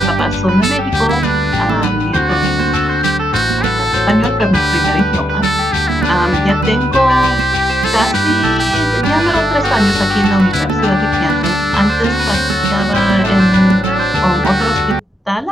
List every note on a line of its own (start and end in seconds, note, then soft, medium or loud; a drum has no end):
0.00 0.89 G1 loud
0.00 2.14 G2 medium
0.00 0.29 G4 loud
0.00 0.18 G4 medium
0.00 low conga medium
0.00 shekere medium
0.04 0.65 D4 medium
0.18 0.47 B4 medium
0.18 high conga medium
0.32 1.53 G3 medium
0.32 shekere medium
0.49 0.62 B4 medium
0.63 0.78 A4 medium
0.63 0.77 A4 medium
0.63 muted nylon-string guitar stroke medium
0.63 low conga medium
0.63 shekere medium
0.79 1.08 G4 medium
0.93 1.49 D2 loud
0.93 2.11 D3 medium
0.93 1.08 G4 medium
0.93 shekere medium
1.08 1.25 E4 medium
1.08 high conga medium
1.23 1.84 D4 medium
1.23 3.64 D4 soft
1.23 1.52 B4 medium
1.23 high conga medium
1.23 low conga medium
1.23 shekere medium
1.53 2.10 A1 medium
1.53 2.10 G3 medium
1.53 1.68 G4 medium
1.53 shekere loud
1.69 1.83 A4 medium
1.69 high conga medium
1.83 2.11 B3 medium
1.83 2.12 B4 medium
1.83 low conga medium
1.83 shekere medium
2.00 shekere soft
2.13 3.30 D2 loud
2.13 4.51 D3 medium
2.13 2.43 C4 medium
2.13 3.00 F#4 medium
2.13 2.29 C5 medium
2.13 shekere medium
2.29 2.58 D5 medium
2.29 shekere soft
2.43 4.23 C4 medium
2.43 low conga medium
2.43 shekere medium
2.60 2.73 C5 medium
2.60 high conga medium
2.73 2.89 A4 medium
2.73 shekere medium
2.89 3.18 C5 medium
3.03 3.17 G4 medium
3.03 low conga medium
3.03 shekere medium
3.19 3.33 A4 medium
3.33 3.89 A1 loud
3.33 4.51 A2 medium
3.33 3.65 F#4 loud
3.33 3.62 C5 medium
3.33 shekere medium
3.50 high conga medium
3.63 4.51 F#4 soft
3.63 4.23 A4 loud
3.63 3.79 B4 medium
3.63 high conga medium
3.63 low conga medium
3.63 shekere medium
3.80 3.93 A4 medium
3.93 4.49 A1 medium
3.93 4.51 F#3 medium
3.93 4.22 C5 medium
3.93 shekere medium
4.10 high conga medium
4.24 4.51 C4 medium
4.24 4.39 A4 medium
4.24 low conga medium
4.24 shekere medium
4.40 4.53 C5 medium
4.40 shekere soft
4.53 5.69 D2 loud
4.53 5.72 D3 medium
4.53 4.84 D4 medium
4.53 5.10 G4 loud
4.53 4.82 B4 medium
4.53 shekere medium
4.71 shekere soft
4.84 5.43 D4 medium
4.84 4.99 G4 medium
4.84 low conga medium
4.84 shekere medium
4.99 5.28 B4 medium
4.99 high conga medium
5.14 6.32 G3 medium
5.14 shekere medium
5.29 5.43 B4 medium
5.43 6.03 D4 medium
5.43 5.74 A4 loud
5.43 5.58 A4 medium
5.43 low conga medium
5.43 shekere medium
5.59 5.88 G4 medium
5.72 6.29 D2 loud
5.72 6.90 D3 medium
5.72 5.89 G4 medium
5.72 shekere medium
5.88 6.03 E4 medium
5.88 high conga medium
6.02 6.63 D4 medium
6.02 6.94 D4 medium
6.02 6.32 B4 medium
6.02 high conga medium
6.02 low conga medium
6.02 shekere medium
6.32 6.89 D2 medium
6.32 6.94 G3 medium
6.32 6.48 G4 medium
6.32 shekere medium
6.49 6.63 A4 medium
6.49 high conga medium
6.62 6.96 B3 medium
6.62 6.92 B4 medium
6.62 low conga medium
6.62 shekere medium
6.80 shekere soft
6.93 8.10 C2 loud
6.93 8.13 C3 medium
6.93 7.53 G3 medium
6.93 7.24 E4 medium
6.93 7.86 G4 medium
6.93 7.08 C5 medium
6.93 shekere medium
7.10 7.38 D5 medium
7.10 shekere soft
7.23 7.84 E4 medium
7.23 low conga medium
7.23 shekere medium
7.39 7.53 C5 medium
7.39 high conga medium
7.39 shekere soft
7.54 9.31 G3 medium
7.54 7.69 G4 medium
7.54 shekere medium
7.70 7.98 C5 medium
7.70 shekere soft
7.83 8.45 E4 medium
7.83 8.13 A4 loud
7.83 low conga medium
7.83 shekere medium
7.99 8.13 G4 medium
7.99 high conga medium
7.99 shekere soft
8.13 8.41 G2 loud
8.13 8.74 G2 medium
8.13 8.56 G4 medium
8.13 8.42 B4 medium
8.13 shekere medium
8.29 high conga medium
8.43 8.71 B1 medium
8.43 8.61 D4 medium
8.43 8.58 A4 medium
8.43 low conga medium
8.43 shekere medium
8.59 9.34 E4 medium
8.59 9.00 G4 medium
8.59 8.73 G4 medium
8.59 shekere soft
8.73 9.01 A1 medium
8.73 9.02 B4 medium
8.73 muted nylon-string guitar stroke medium
8.73 shekere medium
9.03 9.31 G1 medium
9.03 9.34 A2 medium
9.03 9.59 D4 medium
9.03 9.18 G4 medium
9.03 low conga medium
9.03 shekere medium
9.19 9.33 B4 medium
9.19 shekere soft
9.33 10.50 G1 loud
9.33 11.74 G2 medium
9.33 9.62 A4 medium
9.33 11.74 A4 medium
9.33 shekere medium
9.63 10.54 B3 medium
9.63 10.49 F#4 loud
9.63 9.79 G4 medium
9.63 shekere medium
9.80 10.08 A4 medium
9.80 shekere soft
9.95 11.13 G3 medium
9.95 10.85 D4 medium
9.95 shekere medium
10.10 10.23 G4 medium
10.24 10.39 A4 medium
10.24 low conga medium
10.24 shekere medium
10.40 10.68 B4 medium
10.40 high conga medium
10.40 shekere soft
10.53 11.70 D2 medium
10.53 11.71 D3 medium
10.53 11.14 B3 medium
10.53 10.64 E4 medium
10.53 shekere medium
10.69 10.83 A4 medium
10.69 high conga medium
10.69 shekere soft
10.78 10.85 E4 medium
10.83 11.43 D4 medium
10.83 11.44 D4 soft
10.83 11.12 G4 medium
10.83 shekere medium
10.99 shekere soft
11.13 11.71 G3 medium
11.13 11.71 B3 medium
11.13 11.29 G4 medium
11.13 shekere medium
11.29 11.43 B4 medium
11.29 high conga medium
11.29 shekere soft
11.43 12.00 D4 medium
11.43 11.72 A4 medium
11.43 muted nylon-string guitar stroke medium
11.43 low conga medium
11.43 shekere medium
11.60 shekere soft
11.73 12.89 D2 loud
11.73 14.11 D3 medium
11.73 11.89 A4 medium
11.73 14.11 A4 medium
11.73 shekere medium
11.90 12.18 C5 medium
12.03 12.33 C4 medium
12.03 12.90 F#4 loud
12.03 high conga medium
12.03 shekere medium
12.20 12.33 B4 medium
12.20 shekere soft
12.34 13.53 F#3 medium
12.34 12.93 C4 medium
12.34 12.49 C5 medium
12.34 shekere medium
12.50 12.78 A4 medium
12.50 high conga medium
12.64 low conga medium
12.64 shekere medium
12.79 muted clean electric guitar stroke medium
12.79 high conga medium
12.79 shekere soft
12.93 14.10 A1 medium
12.93 14.11 A2 medium
12.93 13.54 C4 medium
12.93 13.22 E4 medium
12.93 13.22 C5 medium
12.93 shekere medium
13.10 high conga medium
13.10 shekere soft
13.24 13.81 D4 medium
13.24 13.84 F#4 medium
13.24 13.39 A4 medium
13.24 shekere medium
13.40 13.53 C5 medium
13.40 shekere soft
13.53 14.11 F#3 medium
13.53 14.11 C4 medium
13.53 13.82 B4 medium
13.53 shekere medium
13.70 high conga medium
13.70 shekere soft
13.84 14.42 D4 medium
13.84 14.11 F#4 medium
13.84 13.99 A4 medium
13.84 low conga medium
13.84 shekere medium
13.99 14.13 C5 medium
13.99 shekere soft
14.14 14.99 D2 loud
14.14 14.99 D3 medium
14.14 14.75 G3 medium
14.14 14.45 B3 medium
14.14 14.75 D4 medium
14.14 14.43 A4 medium
14.14 14.99 A4 medium
14.14 shekere medium
14.44 14.99 B3 medium
14.44 14.99 F#4 medium
14.44 14.59 G4 medium
14.44 high conga medium
14.44 shekere medium
14.60 14.88 A4 medium
14.60 shekere soft
14.75 14.99 G3 medium
14.75 14.99 D4 medium
14.75 shekere medium
14.90 14.99 G4 medium
14.90 high conga medium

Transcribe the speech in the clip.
papás son de México, y entonces hablar español fue mi primer idioma. ya tengo casi, ya mero tres años aquí en la Universidad de Kansas. Antes practicaba en um, otro hospital